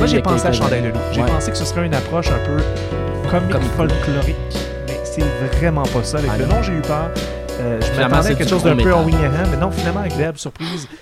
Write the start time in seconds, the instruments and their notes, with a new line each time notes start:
Already playing: fingered electric bass E1, grand piano E3 E4 F#4 B4 D5 E5
0.29 grand piano E4 F#4 B4 E5, closed hi-hat
0.61 grand piano E4 F#4 B4 D5, snare, closed hi-hat
0.94 fingered electric bass E1, grand piano E4 F#4 B4 E5, open hi-hat
1.27 fingered electric bass F#1, grand piano E4 F#4 A4 C#5, kick, closed hi-hat
1.60 grand piano E4 F#4 A4 C#5, closed hi-hat
1.93 grand piano E4 F#4 A4 C#5, snare, closed hi-hat
2.26 fingered electric bass F#1, grand piano E4 F#4 A4 C#5, kick, closed hi-hat
2.59 grand piano E4 F#4 A4 B4, kick, snare
2.75 snare
2.91 fingered electric bass F#1, grand piano E4 F#4 A4 B4, high tom
3.08 high tom
3.24 grand piano E4 F#4 A4 C#5, mid tom
3.40 mid tom
3.56 fingered electric bass A1, grand piano E4 F#4 A4 C#5, floor tom
3.73 floor tom
3.89 fingered electric bass B1, grand piano B2 D4 F#4 B4 C#5, kick, crash
4.22 grand piano D4 F#4 B4 C#5, kick, closed hi-hat
4.37 fingered electric bass B1
4.55 grand piano D4 F#4 B4 C#5, snare, closed hi-hat
4.87 grand piano D4 F#4 B4 D5, closed hi-hat
5.20 grand piano D4 F#4 B4 C#5, kick, closed hi-hat
5.53 fingered electric bass C#2, grand piano D4 F#4 B4 C#5, kick, closed hi-hat
5.84 fingered electric bass A1, grand piano D4 F#4 B4 D5, snare, closed hi-hat
6.17 fingered electric bass A1, grand piano D4 F#4 B4 D5, snare, open hi-hat
6.50 fingered electric bass B1, grand piano B2 D4 F#4 B4 E5, kick, closed hi-hat
6.82 grand piano D4 F#4 B4 C#5, closed hi-hat
6.99 fingered electric bass B1
7.15 grand piano D4 F#4 B4 D5, snare, closed hi-hat
7.48 grand piano D4 F#4 B4 C#5, closed hi-hat
7.80 grand piano D4 F#4 B4 C#5, kick, closed hi-hat
8.13 fingered electric bass B1, grand piano D4 F#4 B4 E5, kick, closed hi-hat
8.30 closed hi-hat
8.46 snare, closed hi-hat
8.63 grand piano B5 D6
8.79 fingered electric bass D2, grand piano B5, kick, open hi-hat
8.96 grand piano D5 F#5
9.12 fingered electric bass E2, grand piano E3 E4 G4 B4 E5, kick, closed hi-hat
9.45 grand piano E4 G4 B4 E5, kick, closed hi-hat
9.61 fingered electric bass E2
9.77 grand piano E4 G4 B4 F#5, snare, closed hi-hat
10.10 grand piano E4 G4 B4 F#5, closed hi-hat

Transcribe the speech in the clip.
moi, j'ai a pensé à Chandail de loup. J'ai pensé que ce serait une approche un peu comique, folklorique, mais c'est vraiment pas ça. Avec Ah le nom, j'ai eu peur. Euh, je m'attendais à quelque chose d'un peu métal. en wing mais non, finalement, agréable surprise.